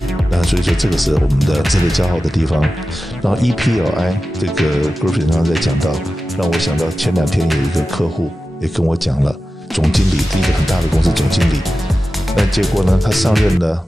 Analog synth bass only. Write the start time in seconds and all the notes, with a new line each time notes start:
Already playing: F#1
0.44 F#1
0.92 F#1
1.41 F#2
1.90 F#1
10.19 F#1
10.68 F#1
11.17 F#2
11.66 F#1
12.14 F#1
12.63 F#1
13.12 F#2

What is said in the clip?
那所以说，这个是我们的值得骄傲的地方。然后 EPLI 这个 Griffin 刚刚在讲到，让我想到前两天有一个客户也跟我讲了。总经理，这一个很大的公司总经理，那结果呢？他上任呢？